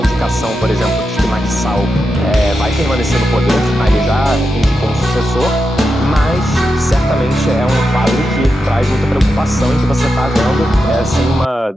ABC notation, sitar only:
X:1
M:6/8
L:1/8
Q:3/8=52
K:B
V:1 name="Sitar"
D2 E D2 z | z2 G F E C | G F E C G F | E C [G,B,]2 z2 |
z2 G F E C |]